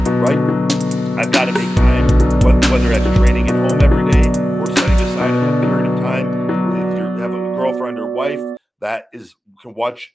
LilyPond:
<<
  \new Staff \with { instrumentName = "Glass harmonica" } { \time 4/4 \key b \minor \tempo 4 = 140 r1 | <b fis' d''>1~ | <b fis' d''>1~ | <b fis' d''>1~ |
<b fis' d''>1 | }
  \new Staff \with { instrumentName = "Grand piano" } { \clef bass \time 4/4 \key b \minor <b, fis>8 d8 fis2 fis4 | b,8 d8 fis2 fis4 | b,8 d8 fis2 fis4 | b,8 d8 fis2 fis4~ |
fis4. r2 r8 | }
  \new Staff \with { instrumentName = "808-style bass" } { \clef bass \time 4/4 \key b \minor r1 | b,,8. b,,8. b,,4.~ b,,16 b,,8. | r1 | r1 |
r1 | }
  \new DrumStaff \with { instrumentName = "Drums" } \drummode { \time 4/4 hh8 hh8 r8 <hh sn>16 hh16 hh8. hh16 <hc sn>8 <hho ss>8 | <hh bd>8. <hh bd>16 hh16 hh16 <hh bd>8 <hc hh sn>8. hh16 r16 bd16 hh8 | hh8 hh16 bd16 r8 <hh bd>16 hh16 hh8. hh16 <hc sn>16 bd16 hh8 | r4 r4 r4 r4 |
r4 r4 r4 r4 | }
>>